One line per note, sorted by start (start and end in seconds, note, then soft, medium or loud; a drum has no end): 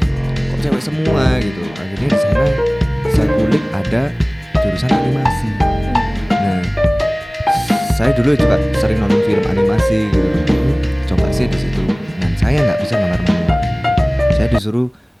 0.02 0.65 F1 loud
0.02 kick loud
0.02 ride medium
0.02 shaker medium
0.24 shaker soft
0.36 ride medium
0.36 high conga soft
0.36 low conga medium
0.36 shaker soft
0.58 snare soft
0.58 shaker soft
0.72 snare loud
0.72 hi-hat pedal soft
0.72 ride medium
0.72 shaker medium
0.92 high conga medium
0.92 shaker soft
1.05 1.38 G1 medium
1.05 2.77 G3 medium
1.05 2.77 A3 soft
1.05 2.77 D#4 medium
1.05 ride medium
1.05 low conga medium
1.05 shaker soft
1.26 kick loud
1.26 shaker soft
1.41 ride medium
1.41 shaker medium
1.63 snare soft
1.63 shaker soft
1.76 ride medium
1.76 shaker soft
1.96 2.10 A#1 medium
1.96 snare soft
1.96 ride soft
1.96 high conga medium
1.96 shaker soft
2.10 2.35 D5 medium
2.10 snare loud
2.10 hi-hat pedal medium
2.10 ride medium
2.10 shaker medium
2.32 2.59 C5 medium
2.32 kick medium
2.32 shaker soft
2.46 2.81 A#1 medium
2.46 ride medium
2.46 low conga medium
2.46 shaker soft
2.58 3.06 A#4 medium
2.66 ride soft
2.66 shaker soft
2.81 3.44 C2 loud
2.81 kick loud
2.81 ride medium
2.81 shaker medium
3.04 3.28 A4 medium
3.04 shaker medium
3.14 3.64 D#3 medium
3.14 3.65 A#3 soft
3.14 3.65 D4 medium
3.14 kick loud
3.14 ride medium
3.14 high conga soft
3.14 low conga medium
3.14 shaker soft
3.28 3.94 C5 medium
3.38 snare soft
3.38 shaker soft
3.52 snare loud
3.52 hi-hat pedal medium
3.52 ride medium
3.52 shaker medium
3.72 high conga medium
3.72 shaker soft
3.84 4.17 A#1 medium
3.84 ride medium
3.84 high conga soft
3.84 low conga medium
3.84 shaker soft
4.07 shaker soft
4.20 kick medium
4.20 ride medium
4.20 shaker medium
4.42 shaker soft
4.54 4.91 D#5 medium
4.54 kick medium
4.54 ride medium
4.54 shaker soft
4.76 4.89 D2 medium
4.76 ride soft
4.76 high conga medium
4.76 shaker soft
4.89 5.09 C2 medium
4.89 5.56 E3 soft
4.89 5.57 A3 soft
4.89 5.57 A#3 soft
4.89 5.57 D4 medium
4.89 5.26 G5 medium
4.89 snare loud
4.89 hi-hat pedal medium
4.89 ride medium
4.89 shaker medium
5.11 shaker soft
5.25 5.44 F1 medium
5.25 5.58 A5 medium
5.25 ride medium
5.25 high conga medium
5.25 low conga medium
5.25 shaker soft
5.46 5.58 G1 medium
5.46 shaker soft
5.59 6.23 F1 medium
5.59 6.60 G3 soft
5.59 6.60 A3 soft
5.59 6.61 D#4 medium
5.59 5.96 G5 loud
5.59 kick loud
5.59 ride medium
5.59 shaker medium
5.82 shaker medium
5.95 6.03 A5 medium
5.95 ride medium
5.95 high conga soft
5.95 low conga medium
5.95 shaker soft
6.15 snare soft
6.15 ride soft
6.15 shaker soft
6.30 6.73 F5 medium
6.30 snare loud
6.30 hi-hat pedal medium
6.30 ride medium
6.30 shaker medium
6.50 high conga medium
6.50 shaker soft
6.63 6.96 G1 medium
6.63 ride medium
6.63 low conga medium
6.63 shaker soft
6.77 7.00 D5 medium
6.84 kick loud
6.84 shaker soft
6.99 7.48 D#5 medium
6.99 ride medium
6.99 shaker medium
7.21 shaker medium
7.34 ride medium
7.34 shaker soft
7.47 7.70 G5 loud
7.55 7.68 A#1 medium
7.55 ride soft
7.55 high conga medium
7.55 shaker soft
7.68 8.02 F5 medium
7.68 snare loud
7.68 hi-hat pedal medium
7.68 ride medium
7.68 shaker medium
7.90 kick loud
7.90 shaker soft
8.04 8.35 A#1 medium
8.04 8.40 D#5 medium
8.04 ride medium
8.04 low conga medium
8.04 shaker medium
8.24 ride soft
8.24 shaker soft
8.38 9.02 C2 loud
8.38 10.12 D#3 medium
8.38 10.12 A#3 soft
8.38 10.13 D4 medium
8.38 8.72 D5 medium
8.38 kick medium
8.38 ride medium
8.38 shaker medium
8.61 shaker soft
8.74 9.06 C5 medium
8.74 ride medium
8.74 high conga medium
8.74 low conga medium
8.74 shaker soft
8.95 shaker soft
9.09 9.31 A#4 medium
9.09 snare loud
9.09 hi-hat pedal medium
9.09 ride medium
9.09 shaker medium
9.30 9.56 A4 medium
9.30 high conga medium
9.30 shaker soft
9.43 9.75 A#1 medium
9.43 ride medium
9.43 low conga medium
9.43 shaker soft
9.57 9.80 A#4 medium
9.65 shaker soft
9.78 11.49 C5 medium
9.78 kick medium
9.78 ride medium
9.78 shaker medium
10.00 shaker medium
10.13 10.45 D#3 medium
10.13 10.45 A#3 medium
10.13 10.45 D4 medium
10.13 kick medium
10.13 ride medium
10.13 shaker soft
10.34 10.47 D2 medium
10.34 snare soft
10.34 high conga medium
10.34 shaker soft
10.47 11.11 C2 medium
10.47 11.14 E3 medium
10.47 11.15 A3 soft
10.47 11.15 A#3 medium
10.47 11.15 D4 medium
10.47 snare loud
10.47 hi-hat pedal medium
10.47 ride medium
10.47 shaker medium
10.69 shaker soft
10.83 ride medium
10.83 low conga medium
10.83 shaker soft
11.04 shaker soft
11.18 11.81 F1 loud
11.18 12.18 G3 soft
11.18 12.19 A3 soft
11.18 12.19 D#4 medium
11.18 kick loud
11.18 ride medium
11.18 shaker medium
11.40 shaker medium
11.53 ride medium
11.53 high conga soft
11.53 low conga medium
11.53 shaker soft
11.73 snare soft
11.73 ride soft
11.73 shaker medium
11.88 snare loud
11.88 hi-hat pedal soft
11.88 ride medium
11.88 shaker medium
12.08 high conga medium
12.08 shaker soft
12.22 12.54 G1 medium
12.22 ride medium
12.22 low conga medium
12.22 shaker soft
12.42 kick loud
12.42 shaker soft
12.58 12.94 D5 medium
12.58 ride medium
12.58 shaker medium
12.79 snare soft
12.79 shaker soft
12.92 13.50 D#5 medium
12.92 ride medium
12.92 shaker soft
13.13 13.26 A#1 loud
13.13 ride soft
13.13 high conga medium
13.13 shaker soft
13.26 snare loud
13.26 hi-hat pedal medium
13.26 ride medium
13.26 shaker medium
13.48 13.83 F5 medium
13.48 kick loud
13.48 shaker soft
13.62 13.93 A#1 medium
13.62 ride medium
13.62 low conga medium
13.62 shaker soft
13.84 13.97 F5 medium
13.84 shaker soft
13.97 14.59 C2 loud
13.97 14.19 D#5 medium
13.97 kick loud
13.97 ride medium
13.97 shaker medium
14.19 14.54 D5 medium
14.19 shaker medium
14.30 kick loud
14.30 ride medium
14.30 high conga medium
14.30 low conga medium
14.30 shaker soft
14.54 14.59 D#5 medium
14.54 snare soft
14.54 shaker soft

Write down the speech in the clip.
Kok cewek semua gitu. Akhirnya di sana saya kulik ada jurusan animasi Hmm. nah saya dulu juga sering nonton film animasi gitu loh Mm-mm. coba sih di situ dan saya nggak bisa gambar manual saya disuruh